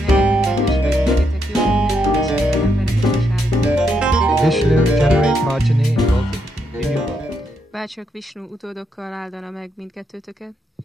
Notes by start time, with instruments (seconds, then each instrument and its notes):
0.08 upright bass G1, baritone saxophone G3, grand piano A#3 C4 D#4 G4, vibraphone G5, kick, ride
0.17 upright bass G#1
0.43 baritone saxophone F3, vibraphone F5, hi-hat pedal, ride
0.57 grand piano A#3 C4 D#4 G4, ride
0.67 upright bass C2, baritone saxophone D#3, vibraphone D#5, kick, ride
0.83 baritone saxophone D3, vibraphone D5
0.92 baritone saxophone D#3, vibraphone D#5, hi-hat pedal, ride
1.06 grand piano C4 D4 F4 A#4, snare, ride
1.17 upright bass D2, kick, ride
1.41 hi-hat pedal, ride
1.55 baritone saxophone G#3, grand piano B3 D4 F4 G#4, vibraphone G#5, muted upright bass stroke, snare, ride
1.65 upright bass G1
1.89 baritone saxophone G3, hi-hat pedal, ride
1.94 vibraphone G5
2.04 grand piano A#3 D4 D#4 G4, ride
2.14 upright bass C2, baritone saxophone D#3, vibraphone D#5, kick, ride
2.28 baritone saxophone D3, ride
2.32 vibraphone D5
2.38 upright bass B1, baritone saxophone D#3, vibraphone D#5, hi-hat pedal, ride
2.53 grand piano A#3 D4 D#4 G4, ride
2.63 upright bass G1, kick
2.87 upright bass A1, hi-hat pedal, ride
2.96 snare
3.02 grand piano G#3 C4 D4 G4, snare, ride
3.12 upright bass A#1, kick, ride
3.38 hi-hat pedal, ride
3.52 grand piano G#3 C4 D4 G4, ride
3.62 upright bass F1, baritone saxophone D3, vibraphone D5, kick, ride
3.76 baritone saxophone F3, vibraphone F5, ride
3.87 baritone saxophone G#3, vibraphone G#5, hi-hat pedal, ride
4.01 baritone saxophone C4, vibraphone C6, ride
4.12 upright bass D#2, baritone saxophone A#3, vibraphone A#5, kick, ride
4.20 baritone saxophone G3, vibraphone G5
4.28 baritone saxophone D#3, vibraphone D#5
4.37 baritone saxophone A#2, vibraphone A#4, hi-hat pedal, ride
4.51 baritone saxophone G#2, vibraphone G#4
4.60 upright bass A#1, baritone saxophone G2, kick, ride
4.65 vibraphone G4
4.76 baritone saxophone A#2, grand piano G3 A#3 D4 F4, vibraphone A#4
4.86 baritone saxophone D3, hi-hat pedal, ride
4.90 vibraphone D5
4.99 baritone saxophone F3, vibraphone F5, ride
5.09 upright bass D#2, baritone saxophone G3, grand piano G3 A#3 D4 F4, kick, ride
5.14 vibraphone G5
5.23 baritone saxophone A#3, vibraphone A#5
5.35 hi-hat pedal, ride
5.47 muted upright bass stroke, ride
5.59 upright bass A#2, kick, ride
5.84 hi-hat pedal
5.96 upright bass G#2, grand piano G3 A#3 D4 F4, snare
6.08 upright bass G2, kick, crash
6.32 upright bass F2, kick, hi-hat pedal, ride
6.46 muted upright bass stroke, ride
6.57 upright bass D2, kick, ride
6.73 baritone saxophone A#2, vibraphone A#4
6.82 upright bass D#2, baritone saxophone D3, vibraphone D5, kick, hi-hat pedal, ride
6.95 baritone saxophone F3, grand piano G#3 C4 D#4 G4, ride
6.99 vibraphone F5
7.07 upright bass F2, baritone saxophone D#3, vibraphone D#5, kick, ride
7.19 baritone saxophone D3, muted upright bass stroke
7.24 vibraphone D5
7.29 upright bass C2, baritone saxophone C3, grand piano G#3 C4 D#4 G4, kick, hi-hat pedal, ride
7.35 vibraphone C5
7.46 baritone saxophone A#2, vibraphone A#4, snare, ride
7.55 upright bass D2, baritone saxophone G#2, vibraphone G#4, kick, ride
7.70 baritone saxophone F2, vibraphone F4
7.80 upright bass D#2, kick, hi-hat pedal, ride